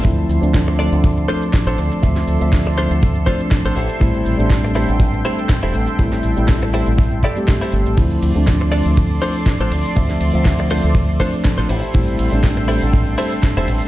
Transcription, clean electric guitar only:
X:1
M:4/4
L:1/16
Q:"Swing 16ths" 1/4=121
K:Dm
V:1 name="Clean electric guitar"
z6 [DFAd] z3 [DFAc] z2 [DFAc] z2 | z6 [DFAc] z3 [DFAc] z2 [DFAc] [EGAc]2- | [EGAc]4 z2 [EGAc] z3 [EGAc] z2 [EGAc] z2 | z6 [EGAc] z3 [EGAd] z2 [EGAc] z2 |
z6 [DFAd] z3 [DFAc] z2 [DFAc] z2 | z6 [DFAc] z3 [DFAc] z2 [DFAc] [EGAc]2- | [EGAc]4 z2 [EGAc] z3 [EGAc] z2 [EGAc] z2 |]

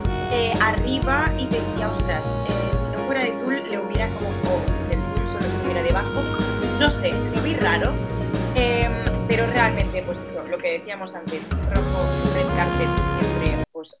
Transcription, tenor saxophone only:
X:1
M:4/4
L:1/8
Q:1/4=123
K:Ebm
V:1 name="Tenor saxophone"
G2 E2 F E E D- | D6 z2 | z2 E2 F2 G2 | B6 z2 |
z8 | z8 | D3 F3 E2 |]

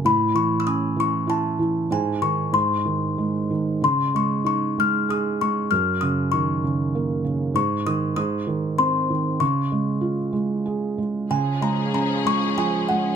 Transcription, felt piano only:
X:1
M:3/4
L:1/8
Q:1/4=96
K:Db
V:1 name="Felt piano" clef=bass
=A,, =E, ^C E, =E E, | A,, E, A,, E, A, E, | D, A, E A, A A, | G,, D, E, D, B, D, |
A,, E, A,, E, C E, | D, A, F A, A A, | D, A, D A, F, A, |]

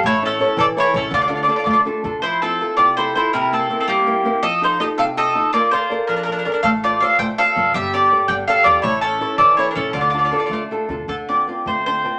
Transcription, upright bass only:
X:1
M:6/8
L:1/8
Q:3/8=109
K:Dm
V:1 name="Upright bass" clef=bass
A,,,3 A,,, z A,,, | D,,3 D,, z D,, | z6 | z6 |
z6 | z6 | A,,,3 A,,, z ^F,,, | G,,,3 G,,, z E,, |
A,,,3 A,,, z A,,, | D,,3 D,, z D,, | D,, z2 D,,3 |]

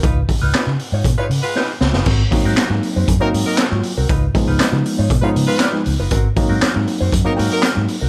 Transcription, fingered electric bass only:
X:1
M:4/4
L:1/16
Q:1/4=118
K:Abmix
V:1 name="Fingered electric bass" clef=bass
D,,2 z D,, z D, z A,, _C, z D, z3 D,, G,,, | A,,,2 z A,, z A,, z G,, G,, z A,, z2 A,, z C,, | D,,2 z D,, z D, z A,, _C, z D, z3 D,, G,,, | A,,,2 z A,, z A,, z G,, G,, z A,, z2 A,, z C,, |]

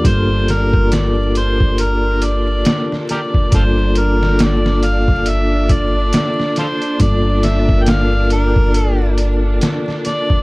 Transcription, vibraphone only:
X:1
M:4/4
L:1/16
Q:"Swing 16ths" 1/4=69
K:Gdor
V:1 name="Vibraphone"
[B,DFA]3 [B,DFB]12- [B,DFB] | [B,DFA]3 [B,DA]12- [B,DA] | [B,DFA]3 [B,DFB]12- [B,DFB] |]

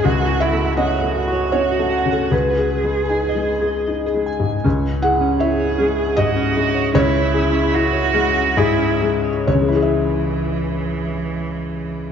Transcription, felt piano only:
X:1
M:3/4
L:1/16
Q:1/4=77
K:C#m
V:1 name="Felt piano"
z2 e2 d4 c3 A | B8- B2 z2 | z2 f2 e4 d4 | c8 G4 |
[C,,C,G,EGce]12 |]
V:2 name="Felt piano" clef=bass
(3C,,2 F2 A,2 (3C2 A,2 F2 (3C2 A,2 C,2 | (3C,,2 G2 G,2 (3D2 G,2 G2 (3D2 G,2 G,,2 | C,,2 G2 E2 G,2 G,,2 G,2 | C,,2 G2 E2 G,2 G,,2 G,2 |
z12 |]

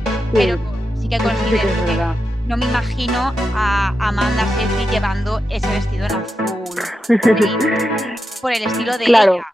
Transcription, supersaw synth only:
X:1
M:4/4
L:1/16
Q:"Swing 16ths" 1/4=159
K:Bmix
V:1 name="Supersaw synth"
[A,ABcg] z2 [A,ABca] z8 [A,ABca]2 [A,ABcb]2- | [A,ABcb] [A,ABca] z [A,ABcg] z6 z [A,ABca] z4 | [B,Fcea] z2 [B,Fceb] z8 [B,Fceb]2 [=G,=GBfa]2- | [=G,=GBfa] [G,GBfb] z [G,GBfa] z6 z [G,GBfb] z4 |
[A,EBcg] z2 [A,EBca] z8 [A,EBca]2 [A,EBcb]2- | [A,EBcb] [A,EBca] z [A,EBcg] z6 z [A,EBca] z4 |]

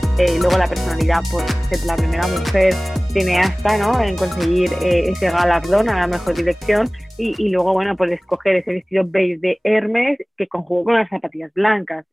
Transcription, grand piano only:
X:1
M:4/4
L:1/16
Q:"Swing 16ths" 1/4=123
K:Ebm
V:1 name="Grand piano"
[=B,,^D^A=B^d] z [B,,DAB^a]4 [B,,DAB^f] z4 [B,,DABf]2 z3 | [E,EGdf]2 [E,EGdf] z3 [E,EGdf]2 z3 [E,EGdf] z2 [E,EGdf] z | [E,EGde] z [E,EGda]4 [E,EGdf] z4 [E,EGdf]2 z3 | [A,,CABg]2 [A,,CABg] z3 [A,,CABg]2 z3 [A,,CABg] z2 [=B,,^D^A=B^f] z |
[=B,,^D^A=B^d] z [B,,DAB^a]4 [_D,^DAB^f] z3 [_D,C=F_Be]2 z2 [D,CFBe] z |]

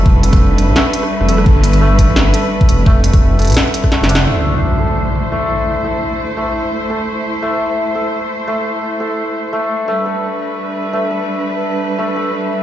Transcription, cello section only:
X:1
M:4/4
L:1/8
Q:"Swing 16ths" 1/4=171
K:Am
V:1 name="Cello section"
[G,DB]8- | [G,DB]8- | [G,DB]8 | [A,Ec]8- |
[A,Ec]8- | [A,Ec]8- | [A,Ec]8 | [G,DB]8- |
[G,DB]8 |]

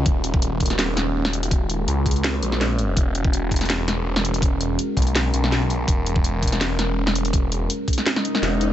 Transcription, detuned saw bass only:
X:1
M:4/4
L:1/8
Q:"Swing 16ths" 1/4=165
K:Fblyd
V:1 name="Detuned saw bass" clef=bass
E,,,6 E,,,2- | E,,,2 D,,3 B,,,3 | =E,,,6 E,,,2- | =E,,,2 z =B,,,2 B,,,3 |
=E,,,6 E,,,2- | =E,,,2 z4 E,,,2 |]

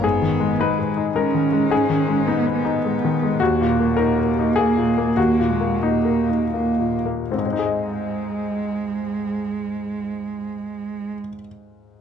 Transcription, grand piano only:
X:1
M:3/4
L:1/8
Q:1/4=95
K:D#phr
V:1 name="Grand piano"
G2 B2 A2 | G2 D3 z | F2 A2 G2 | F2 D3 z |
[G,,G,^B,DGd]6- | [G,,G,^B,DGd]6 |]
V:2 name="Grand piano" clef=bass
(3G,, D, G, (3D B D (3G, D, G, | (3G,, D, G,- (3G, B D (3G, D, G, | (3D,, A,, A, (3D A D (3A, A,, A, | (3D,, A,, A,- (3A, A D (3A, A,, A, |
z6 | z6 |]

